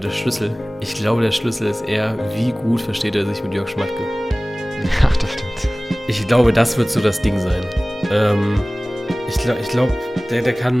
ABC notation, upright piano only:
X:1
M:4/4
L:1/8
Q:1/4=113
K:Ab
V:1 name="Upright piano"
[CAB] [CAc] [CAc] [CAB] [CAB] [CAB] [CAB] [CAB] | [CAc] [CAB] [CAB] [CAB] [CAB] [CAB] [CAB] [CAc] | [CAB] [CAc] [CAB] [CAB] [CAc] [CAc] [CAc] [CAc] | [CAc] [CAc] [CAc] [CAB] [CAB] [CAB] [CAB] [CAB] |
[EFG] [EFB] [EFG] [EFG] [EFB] [EFB] [EFB] [EFG] |]
V:2 name="Upright piano" clef=bass
[A,,E,]8 | [A,,E,]8 | [A,,E,]3 z4 z | [A,,E,]3 z4 z |
B,,3 z4 z |]